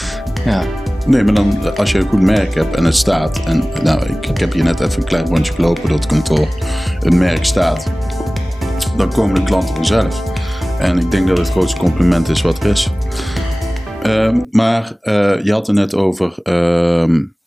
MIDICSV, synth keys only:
0, 0, Header, 1, 2, 480
1, 0, Start_track
1, 0, Key_signature, 0, "minor"
1, 0, Tempo, 500000
1, 1790, Time_signature, 4, 2, 24, 8
1, 13869, End_track
2, 0, Start_track
2, 0, Title_t, "Synth keys"
2, 0, Program_c, 0, 88
2, 0, Note_on_c, 0, 62, 78
2, 0, Note_on_c, 0, 64, 72
2, 0, Note_on_c, 0, 67, 88
2, 567, Note_off_c, 0, 62, 0
2, 567, Note_off_c, 0, 64, 0
2, 567, Note_off_c, 0, 67, 0
2, 590, Note_on_c, 0, 62, 94
2, 590, Note_on_c, 0, 64, 88
2, 590, Note_on_c, 0, 67, 106
2, 1767, Note_off_c, 0, 62, 0
2, 1767, Note_off_c, 0, 64, 0
2, 1767, Note_off_c, 0, 67, 0
2, 1788, Note_on_c, 0, 62, 93
2, 1788, Note_on_c, 0, 64, 86
2, 1788, Note_on_c, 0, 67, 102
2, 2486, Note_off_c, 0, 62, 0
2, 2486, Note_off_c, 0, 64, 0
2, 2486, Note_off_c, 0, 67, 0
2, 2508, Note_on_c, 0, 64, 68
2, 2509, Note_on_c, 0, 62, 74
2, 2509, Note_on_c, 0, 67, 81
2, 3686, Note_off_c, 0, 62, 0
2, 3686, Note_off_c, 0, 64, 0
2, 3686, Note_off_c, 0, 67, 0
2, 3709, Note_on_c, 0, 67, 88
2, 3710, Note_on_c, 0, 62, 80
2, 3710, Note_on_c, 0, 64, 74
2, 4407, Note_off_c, 0, 62, 0
2, 4407, Note_off_c, 0, 64, 0
2, 4407, Note_off_c, 0, 67, 0
2, 4429, Note_on_c, 0, 62, 94
2, 4430, Note_on_c, 0, 64, 86
2, 4430, Note_on_c, 0, 67, 104
2, 5607, Note_off_c, 0, 62, 0
2, 5607, Note_off_c, 0, 64, 0
2, 5607, Note_off_c, 0, 67, 0
2, 5630, Note_on_c, 0, 60, 94
2, 5630, Note_on_c, 0, 67, 82
2, 5630, Note_on_c, 0, 69, 101
2, 6327, Note_off_c, 0, 60, 0
2, 6327, Note_off_c, 0, 67, 0
2, 6327, Note_off_c, 0, 69, 0
2, 6349, Note_on_c, 0, 60, 73
2, 6349, Note_on_c, 0, 67, 69
2, 6349, Note_on_c, 0, 69, 82
2, 7526, Note_off_c, 0, 67, 0
2, 7526, Note_off_c, 0, 69, 0
2, 7527, Note_off_c, 0, 60, 0
2, 7549, Note_on_c, 0, 60, 81
2, 7549, Note_on_c, 0, 67, 75
2, 7549, Note_on_c, 0, 69, 89
2, 8246, Note_off_c, 0, 60, 0
2, 8246, Note_off_c, 0, 67, 0
2, 8247, Note_off_c, 0, 69, 0
2, 8270, Note_on_c, 0, 60, 96
2, 8270, Note_on_c, 0, 67, 88
2, 8270, Note_on_c, 0, 69, 104
2, 9447, Note_off_c, 0, 60, 0
2, 9447, Note_off_c, 0, 67, 0
2, 9447, Note_off_c, 0, 69, 0
2, 9470, Note_on_c, 0, 60, 93
2, 9470, Note_on_c, 0, 67, 86
2, 9470, Note_on_c, 0, 69, 101
2, 10167, Note_off_c, 0, 60, 0
2, 10167, Note_off_c, 0, 67, 0
2, 10167, Note_off_c, 0, 69, 0
2, 10190, Note_on_c, 0, 60, 74
2, 10190, Note_on_c, 0, 67, 69
2, 10190, Note_on_c, 0, 69, 84
2, 11367, Note_off_c, 0, 60, 0
2, 11367, Note_off_c, 0, 67, 0
2, 11367, Note_off_c, 0, 69, 0
2, 11389, Note_on_c, 0, 67, 73
2, 11390, Note_on_c, 0, 60, 81
2, 11390, Note_on_c, 0, 69, 92
2, 12087, Note_off_c, 0, 60, 0
2, 12087, Note_off_c, 0, 67, 0
2, 12087, Note_off_c, 0, 69, 0
2, 12109, Note_on_c, 0, 69, 108
2, 12110, Note_on_c, 0, 60, 96
2, 12110, Note_on_c, 0, 67, 88
2, 13287, Note_off_c, 0, 60, 0
2, 13287, Note_off_c, 0, 67, 0
2, 13287, Note_off_c, 0, 69, 0
2, 13309, Note_on_c, 0, 62, 82
2, 13309, Note_on_c, 0, 64, 74
2, 13309, Note_on_c, 0, 67, 90
2, 13869, Note_off_c, 0, 62, 0
2, 13869, Note_off_c, 0, 64, 0
2, 13869, Note_off_c, 0, 67, 0
2, 13869, End_track
0, 0, End_of_file